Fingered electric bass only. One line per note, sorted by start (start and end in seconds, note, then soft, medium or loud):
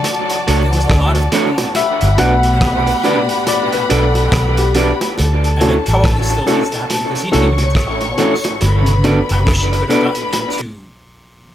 0.48 0.85 C#2 medium
0.90 1.27 D2 medium
2.02 2.17 G1 medium
3.91 4.27 B1 medium
4.33 4.91 B1 loud
5.20 5.78 D2 loud
5.88 6.39 A1 medium
7.34 7.76 C#2 medium
7.76 8.12 A1 medium
8.62 9.21 G1 loud
9.31 9.82 F#1 medium